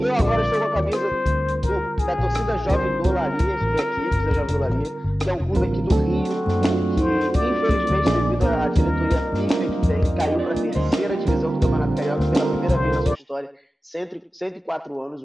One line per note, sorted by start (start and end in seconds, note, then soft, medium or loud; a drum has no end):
0.00 0.14 D3 medium
0.00 0.14 G3 medium
0.00 0.15 C4 medium
0.00 0.15 F4 medium
0.00 0.15 A4 medium
0.18 0.49 A#1 medium
0.18 1.40 D3 medium
0.18 1.41 G3 medium
0.18 1.41 C4 medium
0.18 1.41 F4 medium
0.18 0.28 G#4 medium
0.18 0.88 D5 loud
0.18 kick loud
0.18 closed hi-hat medium
0.28 1.45 A#4 medium
0.54 closed hi-hat medium
0.58 cross-stick soft
0.76 0.88 D#2 medium
0.92 1.65 C5 medium
0.92 cross-stick medium
0.92 closed hi-hat medium
1.11 muted fingered electric bass stroke soft
1.26 1.84 D2 medium
1.26 kick medium
1.26 closed hi-hat medium
1.49 cross-stick soft
1.49 closed hi-hat soft
1.63 2.01 A#4 medium
1.63 kick medium
1.63 closed hi-hat medium
1.98 2.70 G#4 medium
1.98 muted fingered electric bass stroke soft
1.98 kick medium
1.98 closed hi-hat medium
2.19 3.05 A#1 medium
2.35 cross-stick loud
2.35 closed hi-hat medium
2.67 2.99 D3 medium
2.67 2.99 G3 medium
2.67 3.00 C4 medium
2.67 3.00 F4 medium
2.67 3.01 A#4 medium
2.67 3.08 C5 medium
2.67 kick medium
2.67 closed hi-hat medium
3.03 3.34 F1 medium
3.03 4.26 D3 medium
3.03 4.26 G3 medium
3.03 4.27 C4 medium
3.03 4.27 F4 medium
3.03 5.20 A#4 medium
3.03 4.27 A#4 medium
3.03 kick loud
3.03 closed hi-hat medium
3.39 kick medium
3.39 closed hi-hat medium
3.61 3.74 A1 medium
3.77 cross-stick loud
3.77 closed hi-hat medium
3.97 muted fingered electric bass stroke soft
4.11 4.41 G1 medium
4.11 kick medium
4.11 closed hi-hat medium
4.31 kick medium
4.31 closed hi-hat soft
4.49 4.64 F1 medium
4.49 closed hi-hat medium
4.68 4.81 A1 medium
4.85 closed hi-hat medium
5.04 5.33 G1 medium
5.20 cross-stick loud
5.20 closed hi-hat medium
5.40 5.53 F1 medium
5.53 5.85 D3 medium
5.53 5.85 G3 medium
5.53 5.86 C4 medium
5.53 5.86 F4 medium
5.53 5.87 A#4 medium
5.53 kick medium
5.53 closed hi-hat medium
5.57 5.85 A1 medium
5.89 6.20 D2 medium
5.89 7.66 D3 medium
5.89 5.97 D#3 medium
5.89 6.51 A3 medium
5.89 7.66 C4 medium
5.89 6.52 C4 medium
5.89 6.52 D4 medium
5.89 7.66 F#4 medium
5.89 6.53 A4 loud
5.89 kick loud
5.89 closed hi-hat medium
5.89 muted conga soft
5.89 low conga medium
5.95 6.54 F#3 medium
6.10 muted conga soft
6.25 closed hi-hat medium
6.29 snare soft
6.46 7.66 F#2 medium
6.46 snare soft
6.46 high conga medium
6.61 7.83 F#3 medium
6.61 7.83 A3 medium
6.61 7.84 C4 medium
6.61 7.84 D4 medium
6.61 6.70 F4 medium
6.61 snare loud
6.61 closed hi-hat medium
6.61 muted conga soft
6.65 finger snap medium
6.71 7.88 F#4 medium
6.82 high conga medium
6.97 7.36 C5 medium
6.97 kick medium
6.97 closed hi-hat medium
6.97 low conga medium
7.20 snare soft
7.33 8.41 D5 loud
7.33 kick loud
7.33 closed hi-hat medium
7.33 muted conga soft
7.53 muted conga soft
7.69 muted fingered electric bass stroke soft
7.69 kick medium
7.69 closed hi-hat medium
7.69 high conga medium
7.87 8.02 D2 medium
7.87 closed hi-hat medium
8.03 8.63 A#1 medium
8.03 8.40 B2 medium
8.03 8.35 F3 medium
8.03 8.40 G#3 medium
8.03 8.35 A#3 medium
8.03 8.36 B3 medium
8.03 8.40 D4 medium
8.03 8.36 D4 medium
8.03 8.37 G#4 medium
8.03 snare loud
8.03 closed hi-hat medium
8.03 muted conga soft
8.08 finger snap medium
8.24 high conga soft
8.39 8.71 F3 medium
8.39 8.71 A#3 medium
8.39 8.71 B3 medium
8.39 8.72 D4 medium
8.39 8.75 A#4 medium
8.39 8.72 A#4 medium
8.39 kick medium
8.39 closed hi-hat medium
8.75 9.06 D#2 loud
8.75 11.22 A#2 medium
8.75 9.37 G3 medium
8.75 11.22 A#3 medium
8.75 9.38 C4 medium
8.75 9.37 D4 medium
8.75 11.22 D#4 medium
8.75 9.38 F4 medium
8.75 9.45 A#4 medium
8.75 9.39 A#4 medium
8.75 kick loud
8.75 closed hi-hat medium
8.75 muted conga soft
8.75 low conga medium
8.96 muted conga soft
9.11 kick loud
9.11 closed hi-hat medium
9.15 snare soft
9.32 9.45 G2 medium
9.32 snare soft
9.32 high conga medium
9.47 9.55 F#3 soft
9.47 10.70 C4 medium
9.47 10.69 D4 medium
9.47 10.70 F4 medium
9.47 10.71 A#4 medium
9.47 snare loud
9.47 closed hi-hat medium
9.47 muted conga soft
9.51 10.72 G3 medium
9.51 finger snap medium
9.68 muted fingered electric bass stroke soft
9.68 high conga medium
9.83 10.41 F2 medium
9.83 kick medium
9.83 closed hi-hat medium
9.83 low conga medium
10.02 kick loud
10.02 closed hi-hat medium
10.19 10.38 G4 medium
10.19 10.38 D#5 medium
10.19 closed hi-hat medium
10.19 muted conga soft
10.39 10.73 F4 medium
10.39 10.73 D5 medium
10.54 muted fingered electric bass stroke soft
10.54 closed hi-hat medium
10.54 high conga medium
10.72 10.88 D2 medium
10.72 10.91 D#4 medium
10.72 10.90 C5 loud
10.72 closed hi-hat medium
10.91 11.10 D4 medium
10.91 11.10 A#4 medium
10.91 finger snap medium
10.91 snare loud
10.91 closed hi-hat medium
10.91 muted conga soft
11.10 11.60 A#3 medium
11.10 11.60 G4 medium
11.10 high conga soft
11.25 11.56 D3 medium
11.25 11.57 G3 medium
11.25 11.57 C4 medium
11.25 11.58 F4 medium
11.25 11.58 A#4 loud
11.25 kick medium
11.25 closed hi-hat medium
11.61 11.91 A#1 loud
11.61 11.69 C3 medium
11.61 13.16 D3 medium
11.61 12.23 G3 medium
11.61 13.16 C4 medium
11.61 12.24 C4 medium
11.61 13.16 F4 medium
11.61 12.24 F4 medium
11.61 12.25 A#4 loud
11.61 kick loud
11.61 closed hi-hat medium
11.61 muted conga soft
11.61 low conga medium
11.68 12.26 D3 loud
11.96 closed hi-hat medium
12.01 snare soft
12.17 12.31 D2 medium
12.17 snare soft
12.17 high conga medium
12.32 13.16 D3 medium
12.32 13.16 G3 medium
12.32 13.16 C4 medium
12.32 13.16 F4 medium
12.32 12.42 A4 medium
12.32 closed hi-hat medium
12.32 muted conga soft
12.36 finger snap medium
12.36 snare loud
12.42 13.16 A#4 loud
12.53 muted fingered electric bass stroke soft
12.53 muted conga soft
12.53 high conga medium
12.69 13.16 C2 loud
12.69 13.08 C5 loud
12.69 kick medium
12.69 closed hi-hat medium
12.69 low conga medium
12.92 snare soft
13.06 13.16 D5 loud
13.06 kick medium
13.06 closed hi-hat medium